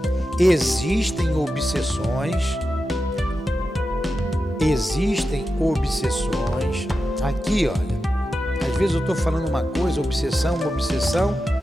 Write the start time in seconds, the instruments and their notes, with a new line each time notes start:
Already playing: analog synth pad C3 G3 E4
0.04 analog synth bass C2, analog polysynth C5, kick, closed hi-hat
0.33 analog synth bass D2, closed hi-hat
0.61 analog synth bass C2, analog polysynth G4, snare, closed hi-hat
0.90 analog synth bass B1, closed hi-hat
1.18 analog synth bass C2, analog polysynth C5, kick, closed hi-hat
1.47 analog polysynth D5, closed hi-hat
1.61 analog synth bass C2
1.76 analog synth bass C2, snare, closed hi-hat
1.90 mid tom
2.04 analog synth bass C3, kick, closed hi-hat
2.33 analog synth bass C2, analog polysynth E5, kick, closed hi-hat
2.61 analog synth bass D2, closed hi-hat
2.90 analog synth bass C2, analog polysynth B4, snare, closed hi-hat
3.18 analog synth bass G1, analog polysynth D5, kick, closed hi-hat
3.47 analog synth bass F1, analog synth pad A3 F4, analog polysynth C5, kick, closed hi-hat
3.75 analog polysynth B4, kick, closed hi-hat
3.90 analog synth bass F1
4.04 analog synth bass F1, snare, closed hi-hat
4.19 mid tom
4.33 analog synth bass F2, kick, closed hi-hat
4.61 analog synth bass F1, analog polysynth A4, kick, closed hi-hat
4.90 analog synth bass G1, analog polysynth G4, closed hi-hat
5.18 analog synth bass F1, snare, closed hi-hat
5.47 analog synth bass G1, closed hi-hat
5.75 analog synth bass F1, analog polysynth G4, kick, closed hi-hat
6.04 analog polysynth B4, kick, closed hi-hat
6.18 analog synth bass F1
6.33 analog synth bass F1, analog polysynth C5, snare, closed hi-hat
6.47 mid tom
6.61 analog synth bass F2, analog polysynth A4, kick, closed hi-hat, mid tom
6.90 analog synth bass F1, analog polysynth C5, kick, closed hi-hat
7.18 analog synth bass G1, closed hi-hat
7.47 analog synth bass F1, snare, closed hi-hat
7.75 analog synth bass B1, kick, closed hi-hat
7.90 mid tom
8.04 analog synth bass C2, analog synth pad C3 E4, analog polysynth G4, kick, closed hi-hat
8.33 analog polysynth B4, kick, closed hi-hat
8.47 analog synth bass C2
8.61 analog synth bass C2, snare, closed hi-hat
8.76 mid tom
8.90 analog synth bass C3, kick, closed hi-hat
9.18 analog synth bass C2, analog polysynth C5, kick, closed hi-hat
9.47 analog synth bass D2, closed hi-hat
9.75 analog synth bass C2, analog polysynth G4, snare, closed hi-hat
10.04 analog synth bass B1, closed hi-hat
10.33 analog synth bass C2, analog synth pad A3, analog polysynth C5, kick, closed hi-hat
10.61 analog polysynth D5, closed hi-hat
10.75 analog synth bass C2
10.90 analog synth bass C2, snare, closed hi-hat
11.04 mid tom
11.18 analog synth bass C3, kick, closed hi-hat
11.47 analog synth bass C2, analog polysynth E5, kick, closed hi-hat